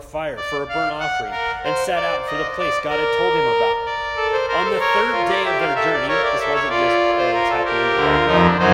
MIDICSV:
0, 0, Header, 1, 2, 480
1, 0, Start_track
1, 0, Key_signature, -2, "minor"
1, 0, Tempo, 632244
1, 46, Time_signature, 6, 3, 24, 8
1, 6626, End_track
2, 0, Start_track
2, 0, Title_t, "Pipe organ"
2, 0, Program_c, 0, 19
2, 276, Note_on_c, 0, 74, 55
2, 430, Note_off_c, 0, 74, 0
2, 525, Note_on_c, 0, 77, 64
2, 676, Note_off_c, 0, 77, 0
2, 757, Note_on_c, 0, 78, 67
2, 911, Note_off_c, 0, 78, 0
2, 992, Note_on_c, 0, 70, 54
2, 1148, Note_off_c, 0, 70, 0
2, 1244, Note_on_c, 0, 72, 58
2, 1397, Note_off_c, 0, 72, 0
2, 1482, Note_on_c, 0, 74, 60
2, 1635, Note_off_c, 0, 74, 0
2, 1722, Note_on_c, 0, 75, 57
2, 1875, Note_off_c, 0, 75, 0
2, 1961, Note_on_c, 0, 74, 64
2, 2114, Note_off_c, 0, 74, 0
2, 2189, Note_on_c, 0, 70, 66
2, 2820, Note_off_c, 0, 70, 0
2, 2925, Note_on_c, 0, 74, 46
2, 3158, Note_on_c, 0, 69, 67
2, 3239, Note_off_c, 0, 74, 0
2, 3281, Note_on_c, 0, 72, 57
2, 3312, Note_off_c, 0, 69, 0
2, 3385, Note_off_c, 0, 72, 0
2, 3399, Note_on_c, 0, 70, 54
2, 3400, Note_on_c, 0, 72, 66
2, 3509, Note_off_c, 0, 70, 0
2, 3521, Note_on_c, 0, 69, 50
2, 3553, Note_off_c, 0, 72, 0
2, 3630, Note_off_c, 0, 69, 0
2, 3643, Note_on_c, 0, 70, 52
2, 3643, Note_on_c, 0, 73, 79
2, 3796, Note_off_c, 0, 73, 0
2, 3887, Note_on_c, 0, 65, 65
2, 3958, Note_off_c, 0, 70, 0
2, 4010, Note_on_c, 0, 74, 55
2, 4038, Note_off_c, 0, 65, 0
2, 4116, Note_off_c, 0, 74, 0
2, 4131, Note_on_c, 0, 76, 55
2, 4133, Note_on_c, 0, 67, 60
2, 4236, Note_off_c, 0, 76, 0
2, 4250, Note_on_c, 0, 77, 50
2, 4282, Note_off_c, 0, 67, 0
2, 4355, Note_off_c, 0, 77, 0
2, 4366, Note_on_c, 0, 76, 56
2, 4368, Note_on_c, 0, 69, 67
2, 4473, Note_off_c, 0, 76, 0
2, 4499, Note_on_c, 0, 74, 60
2, 4519, Note_off_c, 0, 69, 0
2, 4600, Note_off_c, 0, 74, 0
2, 4613, Note_on_c, 0, 73, 59
2, 4615, Note_on_c, 0, 70, 75
2, 4716, Note_off_c, 0, 73, 0
2, 4735, Note_on_c, 0, 74, 66
2, 4763, Note_off_c, 0, 70, 0
2, 4837, Note_off_c, 0, 74, 0
2, 4855, Note_on_c, 0, 69, 71
2, 4856, Note_on_c, 0, 76, 59
2, 4958, Note_off_c, 0, 76, 0
2, 4967, Note_on_c, 0, 73, 62
2, 5003, Note_off_c, 0, 69, 0
2, 5072, Note_off_c, 0, 73, 0
2, 5082, Note_on_c, 0, 74, 67
2, 5083, Note_on_c, 0, 65, 73
2, 5394, Note_off_c, 0, 74, 0
2, 5445, Note_on_c, 0, 72, 62
2, 5550, Note_off_c, 0, 72, 0
2, 5567, Note_on_c, 0, 70, 61
2, 5671, Note_off_c, 0, 70, 0
2, 5684, Note_on_c, 0, 69, 57
2, 5703, Note_off_c, 0, 65, 0
2, 5789, Note_off_c, 0, 69, 0
2, 5803, Note_on_c, 0, 70, 58
2, 5805, Note_on_c, 0, 67, 65
2, 6040, Note_on_c, 0, 38, 76
2, 6043, Note_on_c, 0, 50, 74
2, 6115, Note_off_c, 0, 67, 0
2, 6165, Note_on_c, 0, 65, 65
2, 6191, Note_off_c, 0, 38, 0
2, 6193, Note_off_c, 0, 50, 0
2, 6269, Note_off_c, 0, 65, 0
2, 6278, Note_on_c, 0, 63, 68
2, 6281, Note_on_c, 0, 41, 74
2, 6281, Note_on_c, 0, 53, 73
2, 6385, Note_off_c, 0, 63, 0
2, 6402, Note_on_c, 0, 62, 56
2, 6423, Note_off_c, 0, 70, 0
2, 6431, Note_off_c, 0, 41, 0
2, 6431, Note_off_c, 0, 53, 0
2, 6507, Note_off_c, 0, 62, 0
2, 6515, Note_on_c, 0, 42, 80
2, 6517, Note_on_c, 0, 54, 85
2, 6517, Note_on_c, 0, 63, 63
2, 6518, Note_on_c, 0, 72, 68
2, 6626, Note_off_c, 0, 42, 0
2, 6626, Note_off_c, 0, 54, 0
2, 6626, Note_off_c, 0, 63, 0
2, 6626, Note_off_c, 0, 72, 0
2, 6626, End_track
0, 0, End_of_file